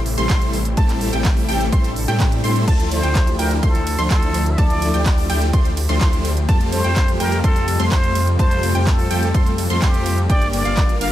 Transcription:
Already playing: A1 C3 G3 A3 E4 G4
0.06 open hi-hat
0.18 A1 G3 A3 C4 E4 C5 C6, closed hi-hat
0.29 C6, kick, clap, closed hi-hat
0.42 closed hi-hat
0.53 open hi-hat
0.65 closed hi-hat
0.77 A1 G3 A3 C4 E4 A4 A5, kick, closed hi-hat
0.89 clap, closed hi-hat
1.01 open hi-hat
1.13 A1 G3 A3 C4 E4 G4 G5, closed hi-hat
1.25 kick, clap, closed hi-hat
1.37 open hi-hat
1.49 A1 G3 A3 C4 E4 G4 G5, open hi-hat
1.61 closed hi-hat
1.72 G3 A3 C4 E4 C5 C6, kick, closed hi-hat, swell
1.84 closed hi-hat
1.96 open hi-hat
2.08 A2 G3 A3 C4 E4 G4 G5, closed hi-hat
2.20 kick, clap, closed hi-hat
2.32 closed hi-hat
2.44 A2 G3 A3 C4 E4 C5 C6, open hi-hat
2.56 closed hi-hat
2.67 D2 D3 F3 A3 D4 E4 A4 A5, kick, closed hi-hat, crash, ride
2.80 closed hi-hat
2.91 C5, open hi-hat, ride
3.03 D2 F3 A3 D4 E4 G4 G5, closed hi-hat
3.15 kick, clap, closed hi-hat, ride
3.27 closed hi-hat
3.39 D2 F3 A3 D4 E4 G4 A#4 G5, open hi-hat, ride
3.51 closed hi-hat
3.56 A#4
3.63 D2 F3 A3 D4 E4 A4 C5 C6, kick, closed hi-hat, ride
3.75 closed hi-hat
3.87 open hi-hat, ride
3.98 D2 F3 A3 D4 E4 C5 C6, closed hi-hat
4.10 D2 A4 C6, kick, clap, closed hi-hat, ride
4.22 closed hi-hat
4.34 open hi-hat, ride
4.46 closed hi-hat
4.51 E5
4.58 F3 A3 D4 E4 G4 A4 D5 A5, kick, closed hi-hat, ride
4.70 closed hi-hat
4.82 open hi-hat, ride
4.94 D2 F3 A3 D4 E4 G4 G5, closed hi-hat
5.06 kick, clap, closed hi-hat, ride
5.18 open hi-hat
5.30 D2 F3 A3 D4 E4 G4 G5, open hi-hat, ride
5.42 closed hi-hat
5.53 D2 F3 A3 D4 E4 C6, kick, closed hi-hat, ride
5.65 closed hi-hat
5.77 open hi-hat, ride
5.89 D2 F3 A3 D4 E4 C5 C6, closed hi-hat
6.01 F3 E4 C5 C6, kick, clap, closed hi-hat, ride
6.13 closed hi-hat
6.25 open hi-hat, ride
6.37 closed hi-hat
6.49 F2 C3 G3 A3 C4 F4 A4 A5, kick, closed hi-hat, ride
6.61 closed hi-hat
6.72 C5, open hi-hat, ride
6.84 F2 G3 A3 C4 F4 G4 G5, closed hi-hat
6.96 kick, clap, closed hi-hat, ride
7.08 closed hi-hat
7.20 F2 G3 A3 C4 F4 G4 A#4 G5, open hi-hat, ride
7.32 closed hi-hat
7.44 F2 G3 A3 C4 F4 A4 C5 C6, kick, closed hi-hat, ride
7.56 closed hi-hat
7.68 open hi-hat, ride
7.79 F2 G3 A3 C4 F4 C5 C6, closed hi-hat
7.91 F4 C5 C6, kick, clap, closed hi-hat, ride
8.04 closed hi-hat
8.15 open hi-hat, ride
8.27 closed hi-hat
8.39 F2 G3 A3 C4 F4 A4 C5 A5, kick, closed hi-hat, ride
8.51 closed hi-hat
8.63 open hi-hat, ride
8.75 F2 G3 A3 C4 F4 G4 G5, closed hi-hat
8.87 A4, kick, clap, closed hi-hat, ride
8.99 open hi-hat
9.10 F2 G3 A3 C4 F4 G4 G5, open hi-hat, ride
9.23 closed hi-hat
9.34 G3 A3 C4 F4 C5 C6, kick, closed hi-hat, ride
9.46 closed hi-hat
9.58 open hi-hat, ride
9.70 F2 G3 A3 C4 F4 C5 C6, closed hi-hat
9.82 G3 C4 F4 G4 C5 C6, kick, clap, closed hi-hat, ride
9.94 closed hi-hat
10.06 open hi-hat, ride
10.18 closed hi-hat
10.30 G1 D3 A#3 D4 G4 A#4 D5 G5, kick, closed hi-hat, ride
10.42 closed hi-hat
10.53 D5, open hi-hat, ride
10.65 G1 A#3 D4 F4 F5, closed hi-hat
10.77 kick, clap, closed hi-hat, ride
10.89 closed hi-hat
11.01 G1 A#3 D4 F4 F5, open hi-hat, ride

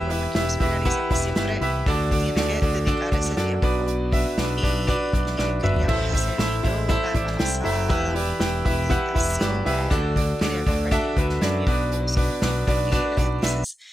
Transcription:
Already playing: E1 E3 E4 G4 B4 E5
0.10 E4 G4 B4 E5, hi-hat pedal, open hi-hat
0.35 E1 E4 G4 B4 E5, snare, hi-hat pedal, open hi-hat
0.60 E1 E4 G4 B4 E5, kick, hi-hat pedal, open hi-hat
0.85 E4 G4 B4 F#5, kick, hi-hat pedal, open hi-hat
1.10 E1 E4 G4 B4 E5 B5, kick, hi-hat pedal, open hi-hat
1.23 snare
1.35 G1 E4 G4 B4 E5, snare, hi-hat pedal, open hi-hat
1.61 C2 E4 G4 B4 E5, hi-hat pedal, open hi-hat
1.86 D2 D3 D4 F#4 A4 D5, kick, hi-hat pedal, open hi-hat
2.11 D4 F#4 A4 D5, kick, hi-hat pedal, open hi-hat
2.36 D2 D4 F#4 A4 D5, snare, hi-hat pedal, open hi-hat
2.62 D2 D4 F#4 A4 D5, kick, hi-hat pedal, open hi-hat
2.86 D4 F#4 A4 D5, kick, hi-hat pedal, open hi-hat
3.12 D2 D4 F#4 A4 D5, kick, hi-hat pedal, open hi-hat
3.24 snare
3.37 F#2 D4 F#4 A4 D5, snare, hi-hat pedal, open hi-hat
3.62 B1 B2 D4 F#4 B4 D5, kick, hi-hat pedal, open hi-hat
3.88 hi-hat pedal, open hi-hat
4.12 D4 F#4 B4 E5, kick, hi-hat pedal, open hi-hat
4.38 B1 D4 F#4 B4 D5, snare, hi-hat pedal, open hi-hat
4.62 B1 D4 F#4 B4 D5, kick, hi-hat pedal, open hi-hat
4.87 D4 F#4 B4 D5, kick, hi-hat pedal, open hi-hat
5.12 B1 D4 F#4 B4 D5, kick, hi-hat pedal, open hi-hat
5.26 snare
5.37 B1 D4 F#4 B4 D5, snare
5.63 G1 D4 F#4 B4 E5, mid tom
5.76 floor tom
5.88 A1 A2 E4 A4 C5 E5, kick, crash
6.13 E4 A4 C5 E5, kick, hi-hat pedal, open hi-hat
6.38 A1 E4 A4 C5 E5, snare, hi-hat pedal, open hi-hat
6.63 A1 E4 A4 C5 E5, kick, hi-hat pedal, open hi-hat
6.89 E4 A4 C5 E5, kick, hi-hat pedal, open hi-hat
7.14 A1 E4 A4 C5 D5, kick, hi-hat pedal, open hi-hat
7.27 snare
7.39 C2 E4 A4 C5 G5, snare, hi-hat pedal, open hi-hat
7.64 F#1 E4 A4 C5 E5, hi-hat pedal, open hi-hat
7.89 E1 E3 E4 G4 B4 E5, kick, hi-hat pedal, open hi-hat
8.14 E4 G4 B4 D5, hi-hat pedal, open hi-hat
8.39 E1 E4 G4 B4 G5, snare, hi-hat pedal, open hi-hat
8.65 E1 E4 G4 B4 E5, kick, hi-hat pedal, open hi-hat
8.90 E4 G4 B4 F#5, kick, hi-hat pedal, open hi-hat
9.15 E1 E4 G4 B4 E5, kick, hi-hat pedal, open hi-hat
9.29 snare
9.40 G1 E4 G4 B4 D5, snare, hi-hat pedal, open hi-hat
9.65 C2 E4 G4 B4 E5, hi-hat pedal, open hi-hat
9.90 D2 D3 D4 F#4 A4 D5, kick, hi-hat pedal, open hi-hat
10.16 D4 F#4 A4 D5, kick, hi-hat pedal, open hi-hat
10.41 D2 D4 F#4 A4 D5, snare, hi-hat pedal, open hi-hat
10.66 D2 D4 F#4 A4 D5, kick, hi-hat pedal, open hi-hat
10.91 D4 F#4 A4 E5, kick, hi-hat pedal, open hi-hat
11.16 D2 D4 F#4 A4 B4, kick, hi-hat pedal, open hi-hat
11.29 snare
11.41 F#2 D4 F#4 A4 D5, snare, hi-hat pedal, open hi-hat
11.66 B1 B2 D4 F#4 B4 D5, kick, hi-hat pedal, open hi-hat
11.92 hi-hat pedal, open hi-hat
12.16 D4 F#4 B4 D5, kick, hi-hat pedal, open hi-hat
12.42 B1 D4 F#4 B4 D5, snare, hi-hat pedal, open hi-hat
12.67 B1 D4 F#4 B4 D5, kick, hi-hat pedal, open hi-hat
12.92 D4 F#4 B4 D5, kick, hi-hat pedal, open hi-hat
13.17 B1 D4 F#4 B4 D5, kick, hi-hat pedal, open hi-hat
13.42 B1 D4 F#4 B4 E5, snare, hi-hat pedal, open hi-hat

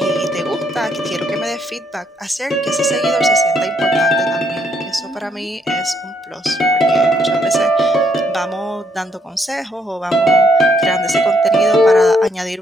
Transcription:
0.01 D5
0.09 D5
0.16 D5
0.24 D5
0.32 D5
0.38 D5
0.45 D5
0.53 D5
0.61 D5
0.69 D5
0.76 D5
0.83 D5
0.91 D5
0.99 D5
1.05 D5
1.13 D5
1.21 D5
1.29 D5
1.36 D5
2.50 C#5
2.67 D5
2.79 C#5
2.90 D5
3.04 E5
3.21 F#5
3.56 E5
3.79 F#5 G5
3.92 G5 A5
4.11 A5
4.19 A5
4.27 A5
4.34 A5
4.41 A5
4.49 A5
4.57 A5
4.65 A5
4.73 A5
4.80 A5
5.67 F#5
6.46 G5
6.60 F#5
6.81 E5
6.89 E5
6.95 E5
7.03 E5
7.12 E5
7.20 E5
7.27 E5
7.34 E5
7.42 E5
7.54 D5
7.79 D5
7.94 C#5
8.14 D5
10.11 E5
10.27 F#5
10.60 G5
10.83 F#5
11.09 F#5
11.14 E5
11.54 D5
11.74 A4

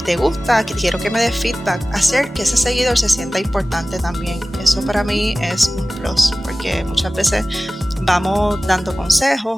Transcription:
Already playing: D2 D3 F#3 A3 C#4 E4 C#5
0.05 cross-stick, shaker
0.16 D3 F#3 A3 C#4 D4 E4 F#4 C#5 E5, kick, high agogo, shaker
0.26 F#4
0.32 shaker
0.45 shaker
0.60 D4 E4 F#4 C#5, cross-stick, shaker
0.72 kick, high agogo, shaker
0.87 shaker
0.99 D4 E4 F#4 C#5, shaker
1.14 cross-stick, high agogo, shaker
1.26 D4 E4 F#4 C#5, kick, shaker
1.42 shaker
1.52 D3 F#3 A3 C#4 E4 A5, cross-stick, high agogo, shaker
1.69 D4 E4 F#4 C#5, mid tom, shaker
1.81 F#5, kick, shaker
1.96 D5, cross-stick, high agogo, shaker
2.08 D4 E4 F#4 C#5, shaker
2.23 cross-stick, shaker
2.34 A1 C3 G3 A3 B3 C4 E4 G4 B4, kick, crash, high agogo, shaker
2.51 shaker
2.63 A1, shaker
2.78 C4 G4 B4, shaker
2.90 kick, high agogo, shaker
3.05 shaker
3.17 C4 G4 B4, shaker
3.32 cross-stick, high agogo, shaker
3.45 kick, shaker
3.60 mid tom, shaker
3.71 A1 C3 G3 A3 B3 C4 E4 G4 B4, cross-stick, high agogo, shaker
3.87 shaker
3.99 B1, kick, shaker
4.14 high agogo, shaker
4.26 G1 C4 G4 B4, open hi-hat, shaker
4.42 cross-stick, shaker
4.52 A1 B2 G3 A3 B3 C4 F#4 G4 B4, kick, high agogo, shaker
4.59 C3
4.69 shaker
4.81 shaker
4.96 A1 C4 G4 B4, shaker
5.08 kick, high agogo, shaker
5.23 shaker
5.35 A2 C4 G4 B4, shaker
5.50 cross-stick, high agogo, shaker
5.63 A1 C4 G4 B4, kick, shaker
5.78 mid tom, shaker
5.89 G3 A3 B3 C4 E4 E5, cross-stick, high agogo, shaker
6.05 B1 C4 G4 B4, shaker
6.17 G5, kick, shaker
6.32 cross-stick, high agogo, shaker
6.44 A1 C4 G4 B4 A5, open hi-hat, shaker
6.60 cross-stick, shaker
6.70 D2 D3 F#3 A3 C#4 E4 F#4 C#5, kick, high agogo, shaker
6.87 shaker
6.99 D2, shaker
7.14 E4 F#4 C#5, shaker
7.26 kick, high agogo, shaker
7.42 shaker
7.53 E4 F#4 C#5, shaker
7.69 cross-stick, high agogo, shaker
7.81 kick, shaker
7.96 mid tom, shaker
8.07 D2 D3 F#3 A3 C#4 E4 F#4 C#5, cross-stick, high agogo, shaker
8.23 shaker
8.35 E2, kick, shaker
8.51 high agogo, shaker
8.63 C#2 E4 F#4 C#5, open hi-hat, shaker
8.78 cross-stick, shaker
8.89 D2 D3 F#3 A3 C#4 E4 F#4 C#5, kick, high agogo, shaker
9.05 shaker
9.18 shaker

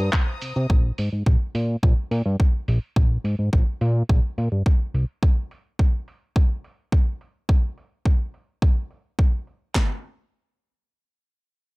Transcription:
Already playing: C5 A#5 D#6
0.00 G2
0.13 kick, clap, shaker
0.42 C3, open hi-hat, shaker
0.56 C3, shaker
0.70 A#1, kick
0.98 G#2, open hi-hat
1.13 G#2
1.26 A#1, kick
1.55 A#2, open hi-hat
1.83 A#1, kick
2.11 A#2, open hi-hat
2.26 G2
2.40 kick
2.68 A#1, open hi-hat
2.96 A#1, kick
3.24 G#2, open hi-hat
3.39 G#2
3.53 A#1, kick
3.81 A#2, open hi-hat
4.09 A#1, kick
4.38 A#2, open hi-hat
4.52 G2
4.66 kick
4.94 C2, open hi-hat
5.23 kick
5.51 open hi-hat
5.79 kick
6.08 open hi-hat
6.36 kick
6.64 open hi-hat
6.92 kick
7.21 open hi-hat
7.49 kick
7.78 open hi-hat
8.06 kick
8.34 open hi-hat
8.62 kick
8.91 open hi-hat
9.19 kick
9.47 open hi-hat
9.75 kick, snare, clap

